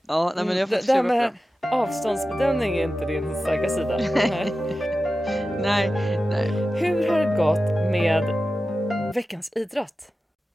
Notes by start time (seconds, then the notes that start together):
1.63 D#2 D#3 G4 D5 F5
1.86 D4
2.08 G4
2.31 D6
2.54 D#3
2.76 D#4
3.22 D#3
3.45 D#3 C5 D#5
3.67 A#3
3.91 G4
4.13 D6
4.35 D#3
4.58 D4
4.80 D5
5.04 D#3 F5
5.27 G#2 G#3 A#4 G5
5.48 C4
5.72 G#4
5.95 G#5
6.17 G#3
6.40 C4
6.86 G#3
7.08 G#3 D#5
7.31 C4
7.54 G#4
7.76 G#5
7.99 G#3 D5
8.22 C4 C5
8.68 G#3
8.90 D3 D#3 A#3 G4 F5